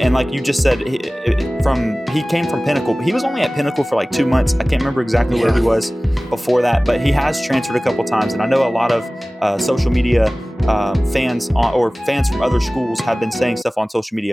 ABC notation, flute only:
X:1
M:4/4
L:1/8
Q:"Swing 16ths" 1/4=88
K:Em
V:1 name="Flute"
z3 d e2 ^g2 | a f3 z4 | z3 d e2 ^g e- | e4- e z3 |
z3 ^g b a g f |]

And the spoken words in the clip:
And like you just said, he, from he came from Pinnacle, but he was only at Pinnacle for like two months. I can't remember exactly yeah. where he was before that, but he has transferred a couple times. And I know a lot of uh, social media uh, fans on, or fans from other schools have been saying stuff on social media